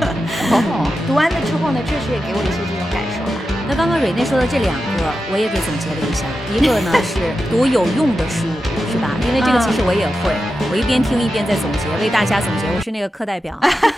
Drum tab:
CC |x---x---x---x---|x---x---x---x---|x---x---x-------|x---x---x---x---|
SD |----o-------o---|----o-------o---|----o-----------|----o-------o---|
T1 |----------------|----------------|----------------|----------------|
T2 |----------------|----------------|----------------|----------------|
FT |----------------|----------------|----------------|----------------|
BD |o------o---o----|o----o---o----o-|o-----o-o--o----|o----o---o----o-|

CC |x---x---x---x---|x---x---x---x---|x---x-----------|
SD |----o-------o---|----o-------o---|----o---o-------|
T1 |----------------|----------------|----------oo----|
T2 |----------------|----------------|------------o---|
FT |----------------|----------------|--------------oo|
BD |o------o---o----|o----o---o----o-|o-----o---------|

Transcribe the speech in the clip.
哦，读完了之后呢，确实也给我一些这种感受啦。那刚刚蕊内说的这两个，我也给总结了一下。一个呢 是读有用的书，是吧？因为这个其实我也会，我一边听一边在总结，为大家总结。我是那个课代表。